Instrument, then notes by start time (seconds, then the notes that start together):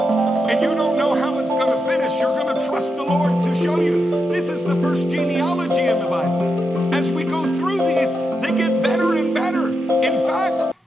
kalimba
Already playing: A3
0.00 D5
0.09 A3 E5
0.18 G5
0.27 D5
0.36 E5
0.45 A3 C5
0.53 D5
0.62 E4 C5 D5
0.71 E5
0.79 D5
0.88 E5
0.97 C4 D5
1.06 C5
1.15 C4 F5
1.33 E5
1.50 C5 E5 A5
1.68 C5 E5
1.85 C5
2.02 E5 A5
2.20 C5 E5
2.39 F5
2.56 C4 D5
2.73 G4 F5
3.08 F3 A5
3.24 F3 B4
3.43 A4
3.61 F4 A4
3.77 F4 A4
3.96 F4
4.12 A4 D5
4.30 F4 A4
4.48 B4
4.65 F3 G4
4.83 C4 B4
5.18 C4 D5
5.35 C4
5.70 C5 F5
5.88 C5 E5
6.06 G5
6.23 F3 F5
6.40 F3 G4
6.58 A4
6.75 F3 G4
6.92 C4 G4
7.27 C4
7.44 C4
7.79 C5 F5
7.97 C5 E5
8.15 G5
8.32 A3
8.49 A3 B4
8.68 C5
8.84 A3 B4
9.02 E4 B4
9.37 C4
9.54 C4
9.89 C5 F5
10.07 C5 E5
10.25 G5
10.41 E5 F5
10.59 D5 E5